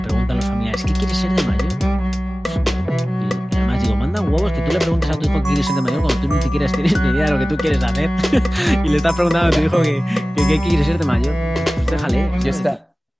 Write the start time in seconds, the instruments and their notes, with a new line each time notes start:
0.09 808-style bass B1, cello F#3, closed hi-hat
0.31 cello G3
0.41 closed hi-hat
0.74 cello F#3, cross-stick, closed hi-hat
0.81 808-style bass B1, closed hi-hat
0.88 closed hi-hat
0.95 closed hi-hat
1.02 closed hi-hat
1.09 closed hi-hat
1.16 808-style bass A#1
1.33 808-style bass B1
1.38 snare, clap, closed hi-hat
1.48 808-style bass B1
1.59 cross-stick, closed hi-hat
1.70 808-style bass D3, closed hi-hat
1.81 808-style bass B1, cello G3, closed hi-hat
2.03 cello F#3
2.13 closed hi-hat
2.34 808-style bass A#1
2.45 808-style bass B1, cello E3, cross-stick, closed hi-hat
2.56 808-style bass B1
2.67 cello F#3, snare, clap, closed hi-hat
2.77 808-style bass F#2
2.88 808-style bass B2, cello E3
2.99 closed hi-hat
3.09 cello F#3
3.31 cross-stick, closed hi-hat
3.52 808-style bass B1, cello F#3, closed hi-hat
3.74 808-style bass D2, cello G3
3.84 808-style bass B1, closed hi-hat
4.06 808-style bass F#2
4.16 cello F#3, closed hi-hat
4.27 808-style bass B1
4.38 cello E3, closed hi-hat
4.70 808-style bass F#2, snare
4.81 808-style bass B1, snare, clap, closed hi-hat
4.92 808-style bass B1
5.02 cello D3, cross-stick, closed hi-hat
5.13 808-style bass F#3, closed hi-hat
5.24 808-style bass B1, cello G3, closed hi-hat
5.45 cello F#3, synth bell C#6
5.56 closed hi-hat
5.67 synth bell B5
5.88 cello E3, cross-stick, closed hi-hat
5.99 808-style bass A#1
6.09 cello F#3, snare, clap, closed hi-hat
6.20 808-style bass D2
6.31 808-style bass B1, cello E3, synth bell D6
6.41 closed hi-hat
6.52 cello F#3
6.74 cross-stick, closed hi-hat
6.95 808-style bass B1, cello F#3, synth bell F#6, closed hi-hat
7.17 cello G3
7.27 closed hi-hat
7.59 cello F#3, cross-stick, closed hi-hat
7.67 808-style bass B1, closed hi-hat
7.74 closed hi-hat
7.81 closed hi-hat
7.88 closed hi-hat
7.95 closed hi-hat
8.02 808-style bass A#1
8.18 808-style bass B1
8.24 snare, clap, closed hi-hat
8.34 808-style bass B1
8.45 cross-stick, closed hi-hat
8.56 808-style bass D3, closed hi-hat
8.66 808-style bass B1, cello G3, closed hi-hat
8.88 cello F#3, synth bell C#6
8.99 closed hi-hat
9.09 synth bell B5
9.20 808-style bass A#1
9.31 808-style bass B1, cello E3, cross-stick, closed hi-hat
9.42 808-style bass B1
9.52 cello F#3, snare, clap, closed hi-hat
9.63 808-style bass F#2
9.73 808-style bass B2, cello E3, synth bell D6
9.84 closed hi-hat
9.95 cello F#3
10.16 cross-stick, closed hi-hat
10.38 808-style bass B1, cello F#3, synth bell B5, closed hi-hat
10.59 808-style bass D2, cello G3
10.70 808-style bass B1, closed hi-hat
10.91 808-style bass F#2
11.02 cello F#3, closed hi-hat
11.13 808-style bass B1
11.23 cello E3, closed hi-hat
11.56 808-style bass F#2, snare
11.66 808-style bass B1, snare, clap, closed hi-hat
11.77 808-style bass B1
11.88 cello D3, cross-stick, closed hi-hat
11.99 808-style bass F#3, closed hi-hat
12.09 808-style bass B1, cello G3, closed hi-hat
12.31 cello F#3
12.41 closed hi-hat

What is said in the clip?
preguntan a los familiares, ¿qué quieres ser de mayor? Digo, y además digo, manda huevos que tú le preguntes a tu hijo que quiere ser de mayor cuando tú ni siquiera tienes ni idea de lo que tú quieres hacer y le estás preguntando a tu hijo que, que, quiere ser de mayor, pues, pues déjale. Yo esta,